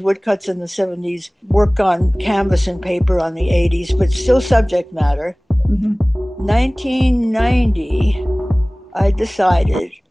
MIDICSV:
0, 0, Header, 1, 4, 480
1, 0, Start_track
1, 0, Tempo, 500000
1, 1447, Time_signature, 4, 2, 24, 8
1, 9403, End_track
2, 0, Start_track
2, 0, Title_t, "Synth stab"
2, 0, Program_c, 0, 62
2, 9364, Note_on_c, 0, 55, 80
2, 9364, Note_on_c, 0, 58, 74
2, 9364, Note_on_c, 0, 63, 73
2, 9364, Note_on_c, 0, 67, 86
2, 9403, Note_off_c, 0, 55, 0
2, 9403, Note_off_c, 0, 58, 0
2, 9403, Note_off_c, 0, 63, 0
2, 9403, Note_off_c, 0, 67, 0
2, 9403, End_track
3, 0, Start_track
3, 0, Title_t, "Djembe"
3, 2064, Note_on_c, 9, 63, 77
3, 2160, Note_off_c, 9, 63, 0
3, 2313, Note_on_c, 9, 63, 77
3, 2409, Note_off_c, 9, 63, 0
3, 2642, Note_on_c, 9, 62, 70
3, 2738, Note_off_c, 9, 62, 0
3, 3265, Note_on_c, 9, 64, 82
3, 3268, Note_on_c, 9, 62, 88
3, 3361, Note_off_c, 9, 64, 0
3, 3364, Note_off_c, 9, 62, 0
3, 3738, Note_on_c, 9, 64, 90
3, 3834, Note_off_c, 9, 64, 0
3, 3985, Note_on_c, 9, 63, 79
3, 4081, Note_off_c, 9, 63, 0
3, 4088, Note_on_c, 9, 64, 73
3, 4184, Note_off_c, 9, 64, 0
3, 4215, Note_on_c, 9, 63, 73
3, 4311, Note_off_c, 9, 63, 0
3, 5905, Note_on_c, 9, 63, 77
3, 6001, Note_off_c, 9, 63, 0
3, 6140, Note_on_c, 9, 63, 72
3, 6236, Note_off_c, 9, 63, 0
3, 6489, Note_on_c, 9, 62, 69
3, 6585, Note_off_c, 9, 62, 0
3, 7097, Note_on_c, 9, 64, 81
3, 7102, Note_on_c, 9, 62, 78
3, 7193, Note_off_c, 9, 64, 0
3, 7198, Note_off_c, 9, 62, 0
3, 7586, Note_on_c, 9, 64, 76
3, 7682, Note_off_c, 9, 64, 0
3, 7824, Note_on_c, 9, 63, 80
3, 7920, Note_off_c, 9, 63, 0
3, 7926, Note_on_c, 9, 64, 78
3, 8022, Note_off_c, 9, 64, 0
3, 8057, Note_on_c, 9, 63, 73
3, 8153, Note_off_c, 9, 63, 0
3, 8777, Note_on_c, 9, 63, 61
3, 8873, Note_off_c, 9, 63, 0
3, 9403, End_track
4, 0, Start_track
4, 0, Title_t, "Drums"
4, 1446, Note_on_c, 9, 36, 104
4, 1446, Note_on_c, 9, 82, 53
4, 1542, Note_off_c, 9, 36, 0
4, 1542, Note_off_c, 9, 82, 0
4, 1586, Note_on_c, 9, 36, 53
4, 1586, Note_on_c, 9, 82, 34
4, 1682, Note_off_c, 9, 36, 0
4, 1682, Note_off_c, 9, 82, 0
4, 1822, Note_on_c, 9, 82, 70
4, 1918, Note_off_c, 9, 82, 0
4, 1924, Note_on_c, 9, 82, 61
4, 1926, Note_on_c, 9, 36, 101
4, 2020, Note_off_c, 9, 82, 0
4, 2022, Note_off_c, 9, 36, 0
4, 2065, Note_on_c, 9, 82, 35
4, 2161, Note_off_c, 9, 82, 0
4, 2302, Note_on_c, 9, 82, 69
4, 2398, Note_off_c, 9, 82, 0
4, 2403, Note_on_c, 9, 82, 57
4, 2406, Note_on_c, 9, 36, 106
4, 2499, Note_off_c, 9, 82, 0
4, 2502, Note_off_c, 9, 36, 0
4, 2543, Note_on_c, 9, 82, 35
4, 2639, Note_off_c, 9, 82, 0
4, 2782, Note_on_c, 9, 82, 68
4, 2878, Note_off_c, 9, 82, 0
4, 2884, Note_on_c, 9, 82, 57
4, 2886, Note_on_c, 9, 36, 111
4, 2980, Note_off_c, 9, 82, 0
4, 2982, Note_off_c, 9, 36, 0
4, 3024, Note_on_c, 9, 82, 35
4, 3120, Note_off_c, 9, 82, 0
4, 3265, Note_on_c, 9, 82, 72
4, 3361, Note_off_c, 9, 82, 0
4, 3366, Note_on_c, 9, 36, 102
4, 3367, Note_on_c, 9, 82, 54
4, 3462, Note_off_c, 9, 36, 0
4, 3463, Note_off_c, 9, 82, 0
4, 3503, Note_on_c, 9, 82, 36
4, 3505, Note_on_c, 9, 36, 55
4, 3599, Note_off_c, 9, 82, 0
4, 3601, Note_off_c, 9, 36, 0
4, 3743, Note_on_c, 9, 82, 70
4, 3839, Note_off_c, 9, 82, 0
4, 3842, Note_on_c, 9, 82, 61
4, 3845, Note_on_c, 9, 36, 107
4, 3938, Note_off_c, 9, 82, 0
4, 3941, Note_off_c, 9, 36, 0
4, 3984, Note_on_c, 9, 82, 37
4, 4080, Note_off_c, 9, 82, 0
4, 4225, Note_on_c, 9, 82, 76
4, 4321, Note_off_c, 9, 82, 0
4, 4325, Note_on_c, 9, 36, 109
4, 4325, Note_on_c, 9, 82, 61
4, 4421, Note_off_c, 9, 36, 0
4, 4421, Note_off_c, 9, 82, 0
4, 4464, Note_on_c, 9, 82, 37
4, 4560, Note_off_c, 9, 82, 0
4, 4703, Note_on_c, 9, 82, 75
4, 4799, Note_off_c, 9, 82, 0
4, 4803, Note_on_c, 9, 82, 58
4, 4805, Note_on_c, 9, 36, 109
4, 4899, Note_off_c, 9, 82, 0
4, 4901, Note_off_c, 9, 36, 0
4, 4942, Note_on_c, 9, 82, 35
4, 5038, Note_off_c, 9, 82, 0
4, 5184, Note_on_c, 9, 82, 76
4, 5280, Note_off_c, 9, 82, 0
4, 5285, Note_on_c, 9, 36, 111
4, 5286, Note_on_c, 9, 82, 59
4, 5381, Note_off_c, 9, 36, 0
4, 5382, Note_off_c, 9, 82, 0
4, 5423, Note_on_c, 9, 82, 39
4, 5424, Note_on_c, 9, 36, 58
4, 5519, Note_off_c, 9, 82, 0
4, 5520, Note_off_c, 9, 36, 0
4, 5662, Note_on_c, 9, 82, 73
4, 5758, Note_off_c, 9, 82, 0
4, 5763, Note_on_c, 9, 82, 61
4, 5764, Note_on_c, 9, 36, 113
4, 5859, Note_off_c, 9, 82, 0
4, 5860, Note_off_c, 9, 36, 0
4, 5901, Note_on_c, 9, 82, 37
4, 5997, Note_off_c, 9, 82, 0
4, 6142, Note_on_c, 9, 82, 78
4, 6238, Note_off_c, 9, 82, 0
4, 6243, Note_on_c, 9, 82, 62
4, 6245, Note_on_c, 9, 36, 117
4, 6339, Note_off_c, 9, 82, 0
4, 6341, Note_off_c, 9, 36, 0
4, 6384, Note_on_c, 9, 82, 36
4, 6480, Note_off_c, 9, 82, 0
4, 6625, Note_on_c, 9, 82, 74
4, 6721, Note_off_c, 9, 82, 0
4, 6725, Note_on_c, 9, 36, 113
4, 6725, Note_on_c, 9, 82, 58
4, 6821, Note_off_c, 9, 36, 0
4, 6821, Note_off_c, 9, 82, 0
4, 6862, Note_on_c, 9, 82, 35
4, 6958, Note_off_c, 9, 82, 0
4, 7102, Note_on_c, 9, 82, 78
4, 7198, Note_off_c, 9, 82, 0
4, 7202, Note_on_c, 9, 82, 57
4, 7204, Note_on_c, 9, 36, 113
4, 7298, Note_off_c, 9, 82, 0
4, 7300, Note_off_c, 9, 36, 0
4, 7344, Note_on_c, 9, 36, 56
4, 7344, Note_on_c, 9, 82, 36
4, 7440, Note_off_c, 9, 36, 0
4, 7440, Note_off_c, 9, 82, 0
4, 7584, Note_on_c, 9, 82, 70
4, 7680, Note_off_c, 9, 82, 0
4, 7684, Note_on_c, 9, 36, 111
4, 7685, Note_on_c, 9, 82, 61
4, 7780, Note_off_c, 9, 36, 0
4, 7781, Note_off_c, 9, 82, 0
4, 7825, Note_on_c, 9, 82, 36
4, 7921, Note_off_c, 9, 82, 0
4, 8063, Note_on_c, 9, 82, 77
4, 8159, Note_off_c, 9, 82, 0
4, 8163, Note_on_c, 9, 82, 60
4, 8164, Note_on_c, 9, 36, 108
4, 8259, Note_off_c, 9, 82, 0
4, 8260, Note_off_c, 9, 36, 0
4, 8301, Note_on_c, 9, 82, 38
4, 8397, Note_off_c, 9, 82, 0
4, 8542, Note_on_c, 9, 82, 73
4, 8638, Note_off_c, 9, 82, 0
4, 8642, Note_on_c, 9, 82, 60
4, 8645, Note_on_c, 9, 36, 112
4, 8738, Note_off_c, 9, 82, 0
4, 8741, Note_off_c, 9, 36, 0
4, 8783, Note_on_c, 9, 82, 35
4, 8879, Note_off_c, 9, 82, 0
4, 9023, Note_on_c, 9, 82, 74
4, 9119, Note_off_c, 9, 82, 0
4, 9125, Note_on_c, 9, 36, 102
4, 9125, Note_on_c, 9, 62, 44
4, 9125, Note_on_c, 9, 82, 56
4, 9221, Note_off_c, 9, 36, 0
4, 9221, Note_off_c, 9, 62, 0
4, 9221, Note_off_c, 9, 82, 0
4, 9264, Note_on_c, 9, 82, 36
4, 9265, Note_on_c, 9, 36, 55
4, 9360, Note_off_c, 9, 82, 0
4, 9361, Note_off_c, 9, 36, 0
4, 9403, End_track
0, 0, End_of_file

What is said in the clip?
Woodcuts in the 70s, work on canvas and paper on the 80s, but still subject matter. Mm-hmm. 1990, I decided